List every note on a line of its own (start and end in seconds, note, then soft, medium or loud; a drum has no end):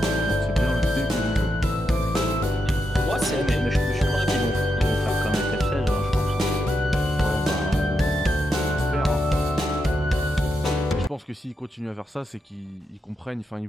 0.00 0.26 A1 loud
0.00 0.56 A2 medium
0.00 2.38 C3 medium
0.00 2.38 E3 medium
0.00 0.54 A3 medium
0.00 0.03 C4 loud
0.00 0.23 C4 medium
0.00 0.03 E4 medium
0.00 2.39 E4 medium
0.00 0.23 E4 medium
0.00 0.03 A4 medium
0.00 0.23 A4 medium
0.00 1.10 C5 loud
0.00 0.04 D5 loud
0.00 0.23 D5 loud
0.00 0.53 G6 loud
0.00 snare loud
0.00 hi-hat pedal medium
0.00 open hi-hat loud
0.29 0.55 G1 medium
0.29 0.49 C4 medium
0.29 0.50 E4 medium
0.29 0.50 A4 medium
0.29 0.50 D5 medium
0.29 hi-hat pedal medium
0.29 open hi-hat medium
0.56 1.32 A1 loud
0.56 1.32 A2 medium
0.56 2.41 B3 medium
0.56 0.76 C4 loud
0.56 0.76 E4 medium
0.56 0.76 A4 medium
0.56 0.76 D5 loud
0.56 0.81 G6 loud
0.56 kick loud
0.56 hi-hat pedal medium
0.56 open hi-hat medium
0.69 open hi-hat medium
0.82 1.03 C4 loud
0.82 1.03 E4 medium
0.82 1.03 A4 medium
0.82 1.03 D5 loud
0.82 1.07 G6 loud
0.82 kick medium
0.82 hi-hat pedal medium
0.82 open hi-hat medium
0.96 hi-hat pedal medium
1.09 1.29 C4 medium
1.09 1.29 E4 medium
1.09 1.29 A4 medium
1.09 1.30 C5 medium
1.09 1.64 F#6 loud
1.09 snare loud
1.09 hi-hat pedal medium
1.09 open hi-hat loud
1.23 snare soft
1.35 1.85 A1 loud
1.35 1.56 C4 medium
1.35 1.56 E4 medium
1.35 1.56 A4 medium
1.35 1.56 C5 medium
1.35 kick medium
1.35 hi-hat pedal medium
1.35 open hi-hat medium
1.62 1.82 C4 medium
1.62 1.82 E4 medium
1.62 1.82 A4 medium
1.62 1.82 B4 medium
1.62 1.88 E6 medium
1.62 kick medium
1.62 hi-hat pedal medium
1.62 open hi-hat medium
1.89 2.38 A1 loud
1.89 2.09 C4 medium
1.89 2.09 E4 medium
1.89 2.09 A4 medium
1.89 2.09 C5 medium
1.89 2.16 D6 medium
1.89 kick loud
1.89 hi-hat pedal medium
1.89 open hi-hat medium
2.02 open hi-hat medium
2.15 2.35 C4 loud
2.15 2.36 E4 medium
2.15 2.36 A4 medium
2.15 2.36 C5 loud
2.15 2.44 E6 loud
2.15 snare loud
2.15 hi-hat pedal medium
2.15 open hi-hat medium
2.29 hi-hat pedal medium
2.42 3.44 G1 medium
2.42 3.18 G2 medium
2.42 11.07 D3 medium
2.42 6.89 G3 medium
2.42 6.89 B3 medium
2.42 2.85 D4 medium
2.42 4.52 D4 medium
2.42 2.85 F#4 medium
2.42 2.85 G4 medium
2.42 2.85 B4 medium
2.42 3.21 F#6 loud
2.42 hi-hat pedal medium
2.42 open hi-hat medium
2.69 kick loud
2.69 hi-hat pedal medium
2.69 open hi-hat medium
2.82 open hi-hat medium
2.95 3.15 D4 loud
2.95 3.15 F#4 medium
2.95 3.15 G4 medium
2.95 3.15 B4 loud
2.95 kick loud
2.95 hi-hat pedal medium
2.95 open hi-hat medium
3.09 hi-hat pedal medium
3.21 3.41 D4 medium
3.21 3.41 F#4 medium
3.21 3.41 G4 medium
3.21 3.42 B4 medium
3.21 3.76 G6 loud
3.21 snare loud
3.21 hi-hat pedal medium
3.21 open hi-hat loud
3.48 3.98 G1 loud
3.48 3.68 D4 medium
3.48 3.68 F#4 medium
3.48 3.68 G4 medium
3.48 3.68 B4 medium
3.48 kick medium
3.48 hi-hat pedal medium
3.48 open hi-hat medium
3.74 3.94 D4 medium
3.74 3.94 F#4 medium
3.74 3.95 G4 medium
3.74 3.95 B4 medium
3.74 4.01 A6 loud
3.74 kick loud
3.74 hi-hat pedal medium
3.74 open hi-hat medium
4.01 4.51 G1 loud
4.01 4.21 D4 medium
4.01 4.21 F#4 medium
4.01 4.21 G4 medium
4.01 4.21 B4 medium
4.01 4.77 G6 loud
4.01 kick loud
4.01 hi-hat pedal medium
4.01 open hi-hat medium
4.15 open hi-hat medium
4.27 4.47 D4 medium
4.27 4.48 F#4 medium
4.27 4.48 G4 medium
4.27 4.48 B4 loud
4.27 snare loud
4.27 hi-hat pedal medium
4.27 open hi-hat medium
4.42 hi-hat pedal medium
4.54 4.79 F#1 medium
4.54 5.30 G2 medium
4.54 4.74 D4 medium
4.54 4.74 F#4 medium
4.54 4.74 G4 medium
4.54 6.91 G4 medium
4.54 4.74 B4 medium
4.54 hi-hat pedal medium
4.54 open hi-hat medium
4.80 5.57 G1 loud
4.80 5.00 D4 loud
4.80 5.00 F#4 medium
4.80 5.00 G4 loud
4.80 5.01 A4 loud
4.80 5.05 G6 medium
4.80 kick loud
4.80 hi-hat pedal medium
4.80 open hi-hat medium
4.94 open hi-hat medium
5.07 5.27 D4 medium
5.07 5.27 F#4 loud
5.07 5.27 G4 medium
5.07 5.27 D5 loud
5.07 5.35 G6 loud
5.07 hi-hat pedal medium
5.07 open hi-hat medium
5.21 hi-hat pedal medium
5.33 5.54 D4 medium
5.33 5.54 F#4 medium
5.33 5.54 G4 medium
5.33 5.54 B4 medium
5.33 5.59 F#6 loud
5.33 snare loud
5.33 hi-hat pedal medium
5.33 open hi-hat medium
5.47 snare soft
5.60 6.10 G1 loud
5.60 5.80 D4 medium
5.60 5.80 F#4 medium
5.60 5.80 G4 medium
5.60 5.80 B4 medium
5.60 5.72 E6 medium
5.60 kick loud
5.60 hi-hat pedal medium
5.60 open hi-hat medium
5.87 6.07 D4 medium
5.87 6.07 F#4 medium
5.87 6.07 G4 medium
5.87 6.07 B4 medium
5.87 6.12 D6 medium
5.87 kick medium
5.87 hi-hat pedal medium
5.87 open hi-hat loud
6.13 6.63 G1 loud
6.13 6.33 D4 medium
6.13 6.33 F#4 medium
6.13 6.33 G4 medium
6.13 6.33 B4 medium
6.13 kick loud
6.13 hi-hat pedal medium
6.13 open hi-hat medium
6.26 open hi-hat medium
6.40 6.60 D4 loud
6.40 6.60 F#4 medium
6.40 6.60 G4 medium
6.40 6.60 B4 loud
6.40 snare loud
6.40 hi-hat pedal medium
6.40 open hi-hat loud
6.54 hi-hat pedal medium
6.66 6.91 C2 medium
6.66 6.86 D4 medium
6.66 6.86 F#4 medium
6.66 6.87 G4 medium
6.66 6.87 B4 medium
6.66 7.47 F#6 loud
6.66 hi-hat pedal medium
6.66 open hi-hat medium
6.93 7.69 D2 loud
6.93 7.69 D3 medium
6.93 11.07 A3 medium
6.93 11.07 C4 medium
6.93 7.13 D4 loud
6.93 11.07 F#4 medium
6.93 7.13 F#4 loud
6.93 7.13 A4 medium
6.93 7.13 C5 loud
6.93 kick loud
6.93 hi-hat pedal medium
6.93 open hi-hat medium
7.19 7.39 D4 loud
7.19 7.39 F#4 loud
7.19 7.39 A4 medium
7.19 7.40 C5 loud
7.19 kick medium
7.19 hi-hat pedal medium
7.19 open hi-hat medium
7.46 7.66 D4 medium
7.46 7.66 F#4 medium
7.46 7.66 A4 medium
7.46 7.66 C5 medium
7.46 8.01 G6 loud
7.46 snare loud
7.46 hi-hat pedal medium
7.46 open hi-hat loud
7.59 snare soft
7.72 8.22 D2 loud
7.72 7.92 D4 medium
7.72 7.92 F#4 medium
7.72 7.92 A4 medium
7.72 7.93 D5 medium
7.72 kick loud
7.72 hi-hat pedal medium
7.72 open hi-hat medium
7.99 8.19 D4 medium
7.99 8.19 F#4 medium
7.99 8.19 A4 medium
7.99 8.19 C5 medium
7.99 8.28 A6 loud
7.99 kick medium
7.99 hi-hat pedal medium
7.99 open hi-hat medium
8.25 8.75 D2 loud
8.25 8.45 D4 medium
8.25 8.46 F#4 medium
8.25 8.46 A4 medium
8.25 8.46 C5 medium
8.25 8.54 G6 loud
8.25 kick loud
8.25 hi-hat pedal medium
8.25 open hi-hat medium
8.39 open hi-hat medium
8.52 8.72 D4 loud
8.52 8.72 F#4 medium
8.52 8.72 A4 loud
8.52 8.73 C5 loud
8.52 8.94 F#6 loud
8.52 snare loud
8.52 hi-hat pedal medium
8.52 open hi-hat loud
8.65 hi-hat pedal medium
8.78 9.03 C2 medium
8.78 8.99 D4 medium
8.78 8.99 F#4 medium
8.78 8.99 A4 medium
8.78 8.99 D5 medium
8.78 hi-hat pedal medium
8.78 open hi-hat medium
8.92 9.86 E6 loud
9.05 9.81 D2 loud
9.05 9.81 D3 medium
9.05 9.26 D4 loud
9.05 9.26 F#4 loud
9.05 9.26 A4 loud
9.05 9.26 D5 loud
9.05 kick loud
9.05 hi-hat pedal medium
9.05 open hi-hat medium
9.18 open hi-hat medium
9.32 9.52 D4 medium
9.32 9.52 F#4 medium
9.32 9.52 A4 medium
9.32 9.52 C5 loud
9.32 kick medium
9.32 hi-hat pedal medium
9.32 open hi-hat medium
9.45 hi-hat pedal medium
9.57 9.79 D4 medium
9.57 9.79 F#4 medium
9.57 9.79 A4 medium
9.57 9.79 D5 medium
9.57 snare loud
9.57 hi-hat pedal medium
9.57 open hi-hat medium
9.71 snare soft
9.84 10.34 D2 loud
9.84 10.05 D4 medium
9.84 10.05 F#4 medium
9.84 10.05 A4 medium
9.84 10.05 C5 medium
9.84 10.91 F#6 loud
9.84 kick loud
9.84 hi-hat pedal medium
9.84 open hi-hat medium
10.11 10.31 D4 medium
10.11 10.32 F#4 medium
10.11 10.32 A4 medium
10.11 10.32 C5 medium
10.11 kick medium
10.11 hi-hat pedal medium
10.11 open hi-hat medium
10.38 10.87 D2 loud
10.38 10.58 D4 medium
10.38 10.58 F#4 medium
10.38 10.58 A4 medium
10.38 10.58 C5 medium
10.38 kick loud
10.38 hi-hat pedal medium
10.38 open hi-hat medium
10.51 open hi-hat medium
10.64 10.84 D4 loud
10.64 10.84 F#4 loud
10.64 10.84 A4 loud
10.64 10.84 B4 loud
10.64 snare medium
10.91 11.07 F#1 medium
10.91 11.07 D4 medium
10.91 11.07 F#4 medium
10.91 11.07 A4 medium
10.91 11.07 C5 loud
10.91 mid tom loud
11.04 floor tom loud